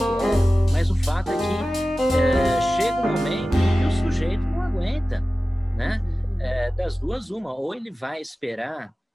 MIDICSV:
0, 0, Header, 1, 7, 480
1, 0, Start_track
1, 0, Key_signature, -4, "minor"
1, 0, Tempo, 355450
1, 432, Time_signature, 3, 2, 24, 8
1, 11428, End_track
2, 0, Start_track
2, 0, Title_t, "Grand piano"
2, 0, Program_c, 0, 0
2, 265, Note_on_c, 0, 55, 54
2, 271, Note_on_c, 0, 60, 55
2, 274, Note_on_c, 0, 65, 49
2, 276, Note_on_c, 0, 68, 61
2, 416, Note_off_c, 0, 55, 0
2, 419, Note_off_c, 0, 60, 0
2, 421, Note_off_c, 0, 65, 0
2, 422, Note_off_c, 0, 68, 0
2, 1699, Note_on_c, 0, 53, 64
2, 1703, Note_on_c, 0, 58, 58
2, 1715, Note_on_c, 0, 63, 63
2, 1717, Note_on_c, 0, 67, 77
2, 1853, Note_off_c, 0, 53, 0
2, 1855, Note_off_c, 0, 58, 0
2, 1861, Note_off_c, 0, 63, 0
2, 1862, Note_off_c, 0, 67, 0
2, 3141, Note_on_c, 0, 55, 62
2, 3141, Note_on_c, 0, 60, 58
2, 3148, Note_on_c, 0, 65, 57
2, 3154, Note_on_c, 0, 68, 73
2, 3294, Note_off_c, 0, 55, 0
2, 3294, Note_off_c, 0, 60, 0
2, 3297, Note_off_c, 0, 65, 0
2, 3300, Note_off_c, 0, 68, 0
2, 4095, Note_on_c, 0, 51, 68
2, 4102, Note_on_c, 0, 56, 58
2, 4104, Note_on_c, 0, 62, 64
2, 4115, Note_on_c, 0, 65, 76
2, 4713, Note_off_c, 0, 51, 0
2, 4717, Note_off_c, 0, 56, 0
2, 4718, Note_off_c, 0, 62, 0
2, 4723, Note_off_c, 0, 65, 0
2, 4735, Note_on_c, 0, 41, 61
2, 4744, Note_on_c, 0, 53, 54
2, 4758, Note_on_c, 0, 56, 53
2, 4766, Note_on_c, 0, 63, 53
2, 4775, Note_on_c, 0, 67, 63
2, 9648, Note_off_c, 0, 41, 0
2, 9652, Note_off_c, 0, 53, 0
2, 9659, Note_off_c, 0, 56, 0
2, 9663, Note_off_c, 0, 63, 0
2, 9668, Note_off_c, 0, 67, 0
2, 11428, End_track
3, 0, Start_track
3, 0, Title_t, "Tenor saxophone"
3, 0, Program_c, 1, 66
3, 4, Note_on_c, 1, 58, 80
3, 268, Note_off_c, 1, 58, 0
3, 307, Note_on_c, 1, 56, 74
3, 465, Note_on_c, 1, 55, 69
3, 485, Note_off_c, 1, 56, 0
3, 928, Note_off_c, 1, 55, 0
3, 1885, Note_on_c, 1, 56, 76
3, 2187, Note_on_c, 1, 63, 88
3, 2207, Note_off_c, 1, 56, 0
3, 2663, Note_off_c, 1, 63, 0
3, 2681, Note_on_c, 1, 60, 85
3, 2830, Note_off_c, 1, 60, 0
3, 2847, Note_on_c, 1, 60, 86
3, 3173, Note_on_c, 1, 65, 91
3, 3193, Note_off_c, 1, 60, 0
3, 4287, Note_off_c, 1, 65, 0
3, 11428, End_track
4, 0, Start_track
4, 0, Title_t, "Upright bass"
4, 0, Program_c, 2, 32
4, 0, Note_on_c, 2, 29, 79
4, 374, Note_off_c, 2, 29, 0
4, 434, Note_on_c, 2, 29, 79
4, 1648, Note_off_c, 2, 29, 0
4, 1873, Note_on_c, 2, 29, 75
4, 2778, Note_off_c, 2, 29, 0
4, 2829, Note_on_c, 2, 28, 77
4, 3276, Note_off_c, 2, 28, 0
4, 3315, Note_on_c, 2, 32, 80
4, 4528, Note_off_c, 2, 32, 0
4, 4583, Note_on_c, 2, 31, 66
4, 4740, Note_off_c, 2, 31, 0
4, 4755, Note_on_c, 2, 29, 80
4, 9604, Note_off_c, 2, 29, 0
4, 11428, End_track
5, 0, Start_track
5, 0, Title_t, "Cymbal swell"
5, 5067, Note_on_c, 9, 59, 39
5, 7531, Note_off_c, 9, 59, 0
5, 11428, End_track
6, 0, Start_track
6, 0, Title_t, "Muted upright bass strokes"
6, 1700, Note_on_c, 9, 29, 34
6, 1835, Note_off_c, 9, 29, 0
6, 11428, End_track
7, 0, Start_track
7, 0, Title_t, "Drums"
7, 259, Note_on_c, 9, 46, 37
7, 394, Note_off_c, 9, 46, 0
7, 435, Note_on_c, 9, 46, 46
7, 570, Note_off_c, 9, 46, 0
7, 913, Note_on_c, 9, 46, 44
7, 1048, Note_off_c, 9, 46, 0
7, 1390, Note_on_c, 9, 42, 50
7, 1525, Note_off_c, 9, 42, 0
7, 1703, Note_on_c, 9, 46, 33
7, 1838, Note_off_c, 9, 46, 0
7, 1874, Note_on_c, 9, 46, 45
7, 2010, Note_off_c, 9, 46, 0
7, 2354, Note_on_c, 9, 42, 52
7, 2489, Note_off_c, 9, 42, 0
7, 2664, Note_on_c, 9, 46, 37
7, 2799, Note_off_c, 9, 46, 0
7, 2833, Note_on_c, 9, 42, 53
7, 2968, Note_off_c, 9, 42, 0
7, 3139, Note_on_c, 9, 46, 36
7, 3144, Note_on_c, 9, 36, 54
7, 3274, Note_off_c, 9, 46, 0
7, 3279, Note_off_c, 9, 36, 0
7, 3309, Note_on_c, 9, 46, 43
7, 3444, Note_off_c, 9, 46, 0
7, 3785, Note_on_c, 9, 42, 52
7, 3920, Note_off_c, 9, 42, 0
7, 4269, Note_on_c, 9, 46, 40
7, 4404, Note_off_c, 9, 46, 0
7, 4754, Note_on_c, 9, 36, 51
7, 4756, Note_on_c, 9, 49, 59
7, 4889, Note_off_c, 9, 36, 0
7, 4891, Note_off_c, 9, 49, 0
7, 11428, End_track
0, 0, End_of_file